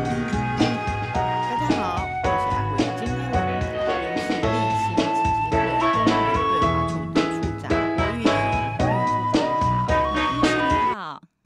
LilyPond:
<<
  \new Staff \with { instrumentName = "Flute" } { \time 4/4 \key fis \mixolydian \tempo 4 = 110 fis''8 gis''8 gis''4 ais''4 gis''8 fis''8 | b''4 r2 fis''4 | \key a \lydian a''4 a''4 a''8 cis'''8 b''8 cis'''8~ | cis'''8 r2 r8 gis''4 |
b''4 b''4 b''16 cis'''8. dis'''16 b''8. | }
  \new Staff \with { instrumentName = "Upright piano" } { \time 4/4 \key fis \mixolydian <fis' b' dis'' fis''>8 r8 <fis' b' dis'' fis''>8 r8 <fis' b' dis'' fis''>8 r8 <fis' b' dis'' fis''>8 r8 | <fis' b' cis'' fis''>8 r8 <fis' b' cis'' eis'' fis''>8 r8 <fis' b' cis'' fis''>8 r8 <fis' ais' b' cis'' fis''>8 r8 | \key a \lydian <e' a' cis'' e''>8 r8 <e' a' cis'' e''>8 r8 <e' a' cis'' e''>8 r8 <e' a' cis'' fis''>8 r8 | <e' gis' b' e''>8 r8 <e' gis' b' e''>8 r8 <e' gis' b' e''>8 r8 <e' gis' b' cis''>8 r8 |
<dis' fis' b' cis'' dis''>8 r8 <dis' fis' b' d'' dis''>8 r8 <dis' fis' b' dis''>8 r8 <dis' fis' b' dis''>8 r8 | }
  \new Staff \with { instrumentName = "Upright piano" } { \clef bass \time 4/4 \key fis \mixolydian b,4 r2. | r1 | \key a \lydian a,4. r2 r8 | e4. r2 r8 |
b,4. r2 r8 | }
  \new Staff \with { instrumentName = "Clean electric guitar" } { \time 4/4 \key fis \mixolydian r1 | r2 r16 <dis' b'>8 <fis' dis''>16 <eis' cis''>16 <dis' b'>8. | \key a \lydian r2 <cis' a'>16 <dis' b'>16 <e' cis''>16 <dis' b'>8 <cis' a'>8. | r1 |
r2. <fis' dis''>16 <dis' b'>16 <b gis'>16 <a fis'>16 | }
  \new Staff \with { instrumentName = "Saxophone section" } { \clef bass \time 4/4 \key fis \mixolydian <dis b gis'>2.~ <dis b gis'>8 r8 | <cis b fis'>2.~ <cis b fis'>8 r8 | \key a \lydian r2 <cis a e'>16 r16 <cis a e'>16 r16 <cis a e'>8. r16 | r2 <b, gis e'>16 r16 <b, gis e'>16 r16 <b, gis e'>8. r16 |
r2 <b, fis dis'>16 r16 <b, fis dis'>16 r16 <b, fis dis'>8. r16 | }
  \new Staff \with { instrumentName = "Upright bass" } { \clef bass \time 4/4 \key fis \mixolydian b,,8 b,,8. r16 gis,,16 ais,,16 b,,8. b,,16 fis,,8 eis,,8 | fis,,8 gis,,8 ais,,8 b,,8 fis,8 cis,4 fis,,8 | \key a \lydian a,,8 gis,,8 r8 a,,8 b,,8. a,,8. fis,,8 | e,,8 fis,,8 r8 gis,,4 e,,8 gis,,8 a,,8 |
b,,8 a,,8 r8 b,,8 cis,8. b,,8. fis,,8 | }
  \new DrumStaff \with { instrumentName = "Drums" } \drummode { \time 4/4 hh8 <hh bd>8 <hh sn>8 <hh bd>16 sn16 <hh bd>8 hh8 <hh sn>8 <hh bd>8 | <hh bd>8 <hh bd>8 <hh sn>8 <hh bd>8 <hh bd>8 <hh bd>8 sn8 sn16 sn16 | <cymc bd>8 hh8 <hh sn>8 <hh bd>8 <hh bd>8 hh16 hh16 <hh sn>8 <hh bd>8 | <hh bd>8 hh8 <hh sn>8 <hh bd>8 <hh bd>8 <hh bd>8 <hh sn>8 <hh bd>8 |
<hh bd>8 hh8 <hh sn>8 <hh bd>8 <hh bd>8 hh8 <hh sn>8 <hh bd>8 | }
>>